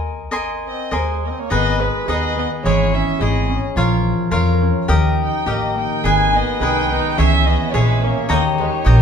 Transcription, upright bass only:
0.00 0.32 D#2 medium
0.32 0.71 G#1 medium
0.92 1.30 D#2 medium
1.51 1.88 G#1 medium
2.08 2.45 D#2 medium
2.65 3.01 G#1 medium
3.21 3.57 G#1 loud
3.76 4.12 A#1 loud
4.32 4.69 F2 loud
4.89 5.26 D#2 medium
5.46 5.84 A1 medium
6.04 6.41 G#1 medium
6.60 6.97 C2 medium
7.19 7.55 C#2 medium
7.74 8.10 A#1 loud
8.30 8.66 D#2 medium
8.86 9.02 A#1 loud

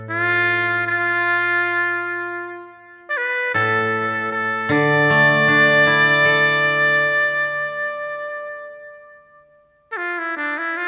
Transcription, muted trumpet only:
0.10 0.83 F4 medium
0.87 2.75 F4 medium
3.10 3.19 D5 medium
3.17 3.54 B4 medium
3.54 4.28 A4 medium
4.32 4.73 A4 medium
4.72 8.71 D5 loud
9.92 9.99 A4 medium
9.97 10.20 F4 medium
10.19 10.36 E4 medium
10.37 10.59 D4 medium
10.58 10.78 E4 medium
10.77 10.88 F4 medium

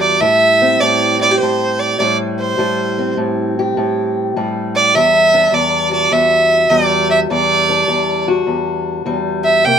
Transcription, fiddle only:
0.00 0.23 D5 medium
0.21 0.82 E5 loud
0.80 1.20 D5 medium
1.21 1.39 D5 medium
1.39 1.81 C5 medium
1.79 1.98 D5 medium
1.99 2.17 D5 medium
2.39 3.14 C5 medium
4.76 4.97 D5 loud
4.96 5.55 E5 loud
5.54 5.92 D5 medium
5.93 6.14 D5 medium
6.12 6.72 E5 medium
6.70 7.09 D5 medium
7.11 7.19 E5 loud
7.32 8.24 D5 medium
9.44 9.66 E5 medium
9.65 9.78 G5 loud

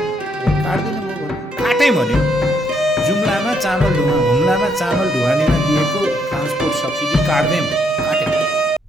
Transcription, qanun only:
0.00 0.26 G#4 medium
0.00 0.43 C5 medium
0.20 0.26 G4 medium
0.26 0.33 G4 soft
0.34 0.40 G4 soft
0.40 0.48 G4 soft
0.48 0.55 G4 soft
0.55 0.63 G4 soft
0.63 0.72 G4 soft
0.72 0.79 G4 soft
0.79 0.85 G4 soft
0.86 0.93 G4 soft
0.93 1.01 G4 soft
1.02 1.09 G4 soft
1.09 1.15 G4 soft
1.16 2.41 G4 soft
1.51 1.65 C5 soft
1.59 2.21 B4 medium
2.15 3.21 C5 medium
2.69 3.31 D#5 medium
3.25 3.38 D5 medium
3.38 4.37 D5 medium
3.53 3.87 C5 medium
3.81 3.94 B4 medium
3.95 5.04 B4 medium
4.91 5.52 D#5 medium
5.40 6.03 C5 medium
5.46 6.41 D5 medium
6.04 6.45 C5 medium
6.42 7.51 C5 medium
6.42 6.59 D5 medium
6.60 6.87 D5 medium
6.88 7.22 D5 medium
7.16 7.49 D#5 medium
7.43 7.77 D5 medium
7.71 8.27 D#5 medium
8.12 8.77 F5 medium
8.27 8.39 D#5 medium
8.33 8.47 D5 medium
8.41 8.77 D#5 medium

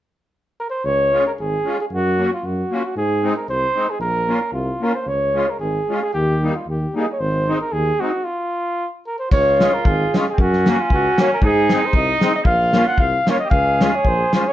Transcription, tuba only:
0.84 1.19 C#2 medium
1.39 1.57 G#1 medium
1.92 2.26 F#2 medium
2.44 2.62 F#2 medium
2.96 3.29 G#2 medium
3.48 3.66 C2 medium
3.99 4.33 A#1 medium
4.52 4.71 C2 medium
5.06 5.41 C#2 medium
5.60 5.79 G#1 medium
6.14 6.49 D#2 medium
6.67 6.85 D#2 medium
7.19 7.53 G#1 medium
7.72 7.90 D#2 medium
9.32 9.67 C#2 medium
9.85 10.04 G#1 medium
10.38 10.72 F#2 loud
10.90 11.09 C#2 medium
11.42 11.75 G#2 loud
11.93 12.12 C2 medium
12.45 12.79 A#1 medium
12.98 13.17 C2 medium
13.52 13.86 C#2 medium
14.05 14.23 A#1 medium

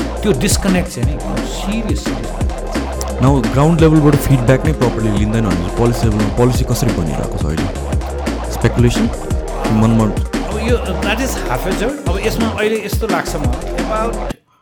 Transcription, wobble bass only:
0.00 0.33 A#1 loud
0.34 0.67 D#1 loud
0.68 0.84 D#1 medium
1.03 1.88 F1 loud
2.06 2.22 F1 loud
2.24 2.74 D#1 loud
2.75 3.26 C2 loud
3.27 3.77 F1 loud
3.79 4.64 F1 loud
4.82 4.98 F1 loud
4.99 5.50 D#1 loud
5.51 6.53 F1 loud
6.55 7.39 D#1 loud
7.58 7.74 D#1 loud
7.75 8.26 C#2 loud
8.27 8.77 A#1 loud
8.79 9.29 D#1 loud
9.30 10.15 D#1 loud
10.34 10.50 D#1 loud
10.51 11.02 C#2 loud
11.03 11.36 A#1 loud
11.37 11.70 D#1 loud
11.72 11.88 D#1 loud
12.06 12.39 F1 loud
12.41 12.57 F2 loud
13.27 13.60 F1 loud
13.62 14.32 F1 loud

